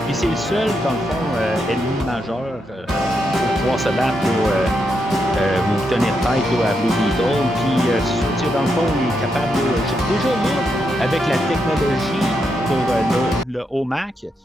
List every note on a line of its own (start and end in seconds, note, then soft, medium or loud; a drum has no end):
0.00 0.14 A#1 medium
0.00 0.43 A#2 medium
0.00 0.44 D3 medium
0.00 0.25 A#3 medium
0.00 0.44 A#3 loud
0.00 1.11 A#3 medium
0.00 0.44 D4 medium
0.00 0.44 D4 loud
0.00 0.21 F4 medium
0.00 0.43 F4 loud
0.00 closed hi-hat medium
0.22 0.37 A#1 medium
0.22 0.49 D4 loud
0.22 0.66 F4 medium
0.22 kick loud
0.22 closed hi-hat medium
0.43 0.59 D#2 medium
0.43 0.66 D3 medium
0.43 0.66 A#3 medium
0.43 0.70 C4 loud
0.43 0.66 D4 medium
0.43 0.65 F4 medium
0.43 closed hi-hat medium
0.48 0.65 A#2 medium
0.66 0.81 A#1 medium
0.66 1.10 A#2 medium
0.66 1.10 D3 medium
0.66 1.11 A#3 medium
0.66 2.46 D4 loud
0.66 1.11 D4 medium
0.66 snare loud
0.66 closed hi-hat medium
0.70 1.12 F4 medium
0.88 1.03 A#1 medium
0.88 1.12 D4 medium
0.88 closed hi-hat medium
1.10 1.26 F1 medium
1.10 1.98 F2 loud
1.10 1.99 C3 medium
1.10 1.99 F3 medium
1.10 2.00 G#3 medium
1.10 2.00 C4 medium
1.10 2.00 F4 loud
1.10 kick medium
1.10 closed hi-hat medium
1.32 1.47 F1 medium
1.32 2.00 F4 medium
1.32 closed hi-hat medium
1.53 1.69 F1 medium
1.53 2.00 C4 medium
1.53 snare loud
1.53 closed hi-hat medium
1.77 1.92 F1 medium
1.77 2.00 G#3 medium
1.77 closed hi-hat medium
2.00 kick loud
2.00 crash medium
2.88 3.16 C2 medium
2.88 3.32 C3 loud
2.88 3.33 D#3 loud
2.88 3.34 G3 loud
2.88 3.34 C4 loud
2.88 3.30 D#4 loud
2.88 3.35 G4 loud
2.88 kick loud
2.88 crash loud
2.88 tambourine medium
3.10 closed hi-hat medium
3.10 tambourine medium
3.33 3.47 C2 medium
3.33 3.55 C3 medium
3.33 3.55 D#3 medium
3.33 3.56 G3 medium
3.33 3.57 C4 medium
3.33 3.75 G4 loud
3.33 3.57 G4 loud
3.33 snare loud
3.33 closed hi-hat medium
3.33 tambourine loud
3.56 3.70 C2 medium
3.56 3.76 C3 medium
3.56 3.77 D#3 medium
3.56 3.77 G3 medium
3.56 3.77 C4 medium
3.56 3.78 G4 loud
3.56 kick medium
3.56 closed hi-hat medium
3.56 tambourine soft
3.77 3.92 C2 medium
3.77 4.20 C3 loud
3.77 4.21 D#3 loud
3.77 4.21 G3 loud
3.77 4.22 C4 medium
3.77 4.13 G4 loud
3.77 4.23 G4 loud
3.77 closed hi-hat medium
4.01 4.14 C2 medium
4.01 closed hi-hat medium
4.12 4.43 F4 loud
4.22 4.36 G2 medium
4.22 4.42 C3 medium
4.22 4.43 D#3 medium
4.22 4.44 G3 medium
4.22 4.44 C4 medium
4.22 4.45 G4 medium
4.22 snare loud
4.22 closed hi-hat medium
4.22 tambourine medium
4.35 snare soft
4.44 4.58 A#1 medium
4.44 4.65 C3 medium
4.44 4.65 D#3 medium
4.44 4.66 G3 medium
4.44 4.66 C4 medium
4.44 4.69 D#4 medium
4.44 4.66 G4 medium
4.44 kick medium
4.44 closed hi-hat medium
4.44 tambourine medium
4.66 4.94 C2 loud
4.66 5.09 C3 loud
4.66 5.10 D#3 loud
4.66 5.11 G3 loud
4.66 4.92 C4 medium
4.66 5.11 C4 loud
4.66 5.12 G4 loud
4.66 kick loud
4.66 closed hi-hat medium
4.66 tambourine medium
4.88 5.28 D4 loud
4.88 closed hi-hat medium
4.88 tambourine medium
5.10 5.38 C2 medium
5.10 5.31 C3 medium
5.10 5.32 D#3 medium
5.10 5.32 G3 medium
5.10 5.33 C4 medium
5.10 5.33 G4 medium
5.10 snare loud
5.10 closed hi-hat medium
5.10 tambourine loud
5.28 5.38 D4 medium
5.32 5.54 C3 medium
5.32 5.54 D#3 medium
5.32 5.55 G3 medium
5.32 5.55 C4 medium
5.32 5.55 G4 medium
5.32 kick medium
5.32 closed hi-hat medium
5.32 tambourine soft
5.36 6.01 D#4 loud
5.55 5.69 A#1 loud
5.55 5.98 C3 loud
5.55 5.98 D#3 loud
5.55 5.99 G3 loud
5.55 5.99 C4 loud
5.55 6.00 G4 loud
5.55 closed hi-hat medium
5.78 5.92 C2 medium
5.78 closed hi-hat medium
5.78 tambourine medium
5.99 6.13 C2 medium
5.99 6.20 C3 medium
5.99 6.21 D#3 medium
5.99 6.21 G3 medium
5.99 6.21 C4 medium
5.99 6.21 G4 loud
5.99 snare loud
5.99 closed hi-hat medium
5.99 tambourine medium
6.12 snare soft
6.21 6.36 A#1 medium
6.21 6.43 A#2 medium
6.21 6.43 D3 medium
6.21 6.44 A#3 loud
6.21 6.45 D4 medium
6.21 6.45 F4 medium
6.21 kick loud
6.21 tambourine medium
6.21 crash loud
6.43 6.70 A#1 loud
6.43 6.88 A#2 loud
6.43 6.88 D3 loud
6.43 6.89 A#3 loud
6.43 6.90 D4 loud
6.43 6.90 F4 loud
6.43 6.85 A#4 loud
6.43 tambourine medium
6.65 closed hi-hat medium
6.65 tambourine medium
6.88 7.02 A#1 loud
6.88 7.09 A#2 medium
6.88 7.09 D3 loud
6.88 7.10 A#3 medium
6.88 7.11 D4 loud
6.88 7.12 F4 loud
6.88 7.31 G4 loud
6.88 snare loud
6.88 closed hi-hat medium
6.88 tambourine medium
7.10 7.24 A#1 medium
7.10 7.30 A#2 medium
7.10 7.31 D3 medium
7.10 7.32 A#3 medium
7.10 7.33 D4 medium
7.10 7.32 F4 medium
7.10 kick medium
7.10 closed hi-hat medium
7.10 tambourine soft
7.31 7.46 A#1 medium
7.31 7.75 A#2 loud
7.31 7.76 D3 loud
7.31 7.76 A#3 loud
7.31 7.77 D4 loud
7.31 7.78 F4 loud
7.31 7.77 F4 loud
7.31 closed hi-hat medium
7.54 7.68 A#1 medium
7.54 closed hi-hat medium
7.54 tambourine medium
7.76 7.90 F2 medium
7.76 7.97 A#2 medium
7.76 7.97 D3 medium
7.76 7.97 A#3 medium
7.76 7.99 D4 medium
7.76 7.99 F4 loud
7.76 8.02 G4 loud
7.76 snare loud
7.76 closed hi-hat medium
7.76 tambourine medium
7.98 8.13 G#1 medium
7.98 8.19 A#2 medium
7.98 8.20 D3 medium
7.98 8.21 A#3 medium
7.98 8.22 D4 medium
7.98 8.22 F4 medium
7.98 8.23 F4 medium
7.98 kick medium
7.98 closed hi-hat medium
7.98 tambourine medium
8.20 8.49 A#1 medium
8.20 8.64 A#2 loud
8.20 8.65 D3 loud
8.20 8.66 A#3 loud
8.20 8.67 D4 loud
8.20 8.67 F4 loud
8.20 8.55 G4 loud
8.20 kick loud
8.20 closed hi-hat medium
8.20 tambourine medium
8.44 closed hi-hat medium
8.44 tambourine medium
8.55 8.89 F4 medium
8.65 8.92 A#1 medium
8.65 8.87 A#2 medium
8.65 8.87 D3 medium
8.65 8.88 A#3 medium
8.65 8.90 D4 medium
8.65 8.89 F4 loud
8.65 snare loud
8.65 closed hi-hat medium
8.65 tambourine medium
8.88 9.09 A#2 medium
8.88 9.09 D3 medium
8.88 9.10 A#3 medium
8.88 9.10 D4 medium
8.88 9.11 D4 medium
8.88 9.11 F4 medium
8.88 kick medium
8.88 closed hi-hat medium
9.09 9.23 G#1 medium
9.09 9.52 A#2 loud
9.09 9.53 D3 loud
9.09 9.54 A#3 medium
9.09 9.20 D4 medium
9.09 9.55 D4 loud
9.09 9.55 F4 loud
9.09 closed hi-hat medium
9.09 tambourine soft
9.31 9.45 A#1 medium
9.31 9.75 F4 medium
9.31 closed hi-hat medium
9.31 tambourine medium
9.53 9.67 A#1 medium
9.53 9.75 A#2 medium
9.53 9.76 D3 medium
9.53 9.76 A#3 medium
9.53 9.77 D4 loud
9.53 9.77 F4 loud
9.53 snare loud
9.53 closed hi-hat medium
9.53 tambourine medium
9.66 snare soft
9.76 9.90 B1 medium
9.76 9.98 A#2 medium
9.76 9.98 D3 medium
9.76 9.98 A#3 medium
9.76 10.00 D4 medium
9.76 9.99 F4 medium
9.76 kick medium
9.76 closed hi-hat medium
9.76 tambourine medium
9.88 closed hi-hat medium
9.98 10.26 C2 medium
9.98 10.42 C3 loud
9.98 10.42 D#3 loud
9.98 10.43 G3 loud
9.98 10.44 C4 loud
9.98 10.45 D#4 loud
9.98 10.44 G4 loud
9.98 kick loud
9.98 tambourine medium
9.98 crash medium
10.20 closed hi-hat medium
10.20 tambourine medium
10.42 10.56 C2 medium
10.42 10.64 C3 medium
10.42 10.64 D#3 loud
10.42 10.65 G3 medium
10.42 10.65 C4 medium
10.42 10.87 G4 loud
10.42 10.66 G4 medium
10.42 snare loud
10.42 closed hi-hat medium
10.42 tambourine medium
10.65 10.79 C2 medium
10.65 10.86 C3 medium
10.65 10.87 D#3 medium
10.65 10.87 G3 loud
10.65 10.88 C4 medium
10.65 10.88 G4 medium
10.65 kick medium
10.65 closed hi-hat medium
10.65 tambourine soft
10.87 11.01 C2 medium
10.87 11.30 C3 medium
10.87 11.31 D#3 medium
10.87 11.32 G3 loud
10.87 11.32 C4 loud
10.87 11.19 G4 loud
10.87 11.33 G4 loud
10.87 closed hi-hat medium
11.10 11.24 C2 medium
11.10 closed hi-hat medium
11.10 tambourine medium
11.20 11.50 F4 loud
11.32 11.46 G2 loud
11.32 11.52 C3 medium
11.32 11.53 D#3 medium
11.32 11.54 G3 medium
11.32 11.54 C4 loud
11.32 11.55 G4 loud
11.32 snare loud
11.32 closed hi-hat medium
11.32 tambourine loud
11.49 11.55 D4 medium
11.54 11.68 A#1 medium
11.54 11.74 C3 medium
11.54 11.75 D#3 medium
11.54 11.75 G3 medium
11.54 11.76 C4 medium
11.54 11.76 D#4 loud
11.54 11.76 G4 medium
11.54 kick medium
11.54 closed hi-hat medium
11.54 tambourine medium
11.75 12.04 C2 loud
11.75 12.18 C3 medium
11.75 12.19 D#3 loud
11.75 12.20 G3 loud
11.75 11.99 C4 medium
11.75 12.20 C4 loud
11.75 12.21 G4 loud
11.75 kick loud
11.75 closed hi-hat medium
11.75 tambourine medium
11.97 12.42 D4 medium
11.97 closed hi-hat medium
11.97 tambourine medium
12.19 12.48 C2 medium
12.19 12.41 C3 medium
12.19 12.41 D#3 medium
12.19 12.42 G3 medium
12.19 12.42 C4 medium
12.19 12.43 G4 medium
12.19 snare loud
12.19 closed hi-hat medium
12.19 tambourine loud
12.42 12.63 C3 medium
12.42 12.64 D#3 medium
12.42 12.65 G3 medium
12.42 12.65 C4 medium
12.42 13.06 D#4 medium
12.42 12.66 G4 loud
12.42 kick medium
12.42 closed hi-hat medium
12.42 tambourine soft
12.64 12.78 A#1 medium
12.64 13.08 C3 medium
12.64 13.08 D#3 medium
12.64 13.09 G3 loud
12.64 13.10 C4 loud
12.64 13.10 G4 loud
12.64 closed hi-hat medium
12.87 13.01 C2 medium
12.87 closed hi-hat medium
13.09 13.24 A1 medium
13.09 13.30 C3 medium
13.09 13.31 D#3 medium
13.09 13.31 G3 loud
13.09 13.31 C4 medium
13.09 13.31 G4 loud
13.09 snare loud
13.09 closed hi-hat medium
13.09 tambourine medium
13.21 snare soft
13.31 13.43 A#1 medium
13.31 13.43 A#2 medium
13.31 13.43 D3 medium
13.31 13.43 A#3 loud
13.31 13.43 D4 loud
13.31 13.43 F4 loud
13.31 kick loud
13.31 tambourine medium
13.31 crash medium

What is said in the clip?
Puis c'est le seul, dans le fond, ennemi majeur pour pouvoir se battre là, euh, ou tenir tête là, à Blue Beetle. Puis c'est ça. Tu sais, dans le fond, il est capable. là, déjà là, avec la technologie pour le, le OMAC,